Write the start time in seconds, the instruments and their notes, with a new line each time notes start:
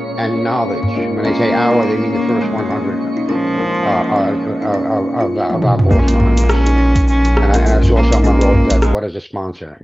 Already playing: synth drone A#2 A#3 C#4 G#4 F5, felt piano G#3 A#3 C#4 F4, synth texture C#4 C#5
0.83 udu
0.95 felt piano G#3 A#3 C#4 F4
1.23 felt piano G#3 A#3 C#4 F4, cello A#3, kalimba C#4
1.71 kalimba D#4
1.83 kalimba C#4
1.90 synth drone D#5
2.12 cello A#3
2.29 kalimba F3
2.41 cello G#3, kalimba A#3
2.58 kalimba A#3
2.71 kalimba C#4
3.17 kalimba D#4
3.28 cello F3, felt piano G#3 A#3 C#4 F4, kalimba C#4
3.56 felt piano G#3 A#3 C#4 F4
3.75 kalimba F3
3.87 kalimba A#3
4.04 kalimba A#3
4.16 kalimba C#4
4.62 kalimba D#4
4.74 kalimba C#4
5.21 kalimba F4
5.50 high tom
5.62 mid tom
5.79 mid tom
5.89 analog synth bass A#1, felt piano G#3 A#3 C#4, cello A#3, kalimba A#3, kick, shaker
5.93 felt piano F4
5.99 cello C#4
6.08 cello A#3, kalimba A#3, closed hi-hat, shaker
6.20 kalimba C#4, udu
6.38 closed hi-hat, shaker
6.50 cello C#4, cross-stick, shaker
6.54 synth drone F5
6.66 kalimba D#4, closed hi-hat, shaker
6.78 kalimba C#4
6.95 kick, closed hi-hat, shaker
7.08 cello C#4, shaker
7.24 kalimba F3, closed hi-hat, shaker
7.37 kalimba A#3, cross-stick
7.52 felt piano G#3 A#3 C#4, kalimba A#3, closed hi-hat, shaker
7.56 felt piano F4
7.66 kalimba C#4, shaker
7.83 udu, shaker
7.96 cello A#3
8.12 kalimba D#4, closed hi-hat, shaker
8.22 felt piano G#3 A#3 C#4, cello A#3, kalimba C#4, shaker
8.26 felt piano F4
8.41 closed hi-hat, shaker
8.53 udu
8.70 analog synth bass A#1, kalimba F3, closed hi-hat, shaker
8.82 cello G#3, kalimba A#3, cross-stick, shaker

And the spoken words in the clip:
and knowledge. And when they say our, they mean the first 100 uh, uh, uh, of, of Alcoholics Anonymous. And I, and I saw someone wrote that, what is a sponsor?